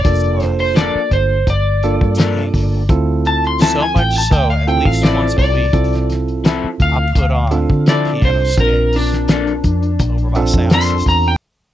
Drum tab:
HH |xxxxx-x-x-x-xxo-|x-xxxxxxxxx-x-o-|xxxxx-x-x-x-xxo-|x-xxxxxxxxx-x-o-|
SD |--o-o-------o---|----o-------o---|-oo-o-------o---|---oo-------o---|
BD |o-----o-o--o--o-|o-----o-o--o--o-|o-----o-o--o--o-|o-----o-o--o--o-|